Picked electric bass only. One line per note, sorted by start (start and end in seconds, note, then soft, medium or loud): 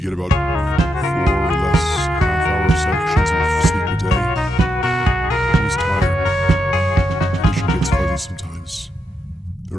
0.31 0.50 C#2 loud
0.54 0.74 C#2 medium
0.78 0.98 C#2 medium
1.02 1.22 C#3 medium
1.27 1.46 C#2 medium
1.50 1.70 C#2 medium
1.74 1.93 D#2 medium
1.98 2.17 C#2 medium
2.21 2.41 D#2 loud
2.45 2.65 D#2 medium
2.69 2.95 D#2 medium
2.93 3.12 D#3 medium
3.17 3.36 D#2 medium
3.40 3.60 D#2 medium
3.64 3.89 F2 medium
3.88 4.07 G#1 medium
4.11 4.31 B1 medium
4.36 4.55 B1 medium
4.59 4.78 B1 medium
4.83 5.03 B2 medium
5.07 5.26 B1 medium
5.30 5.50 B1 medium
5.54 5.79 C#2 medium
5.78 5.98 F1 medium
6.02 6.21 F#1 medium
6.25 6.45 F#1 medium
6.49 6.69 F#1 medium
6.73 6.93 F#2 medium
6.97 7.17 F#1 medium
7.21 7.40 F#1 medium
7.44 7.64 G#1 medium
7.68 7.88 C2 medium
7.93 8.15 C#2 medium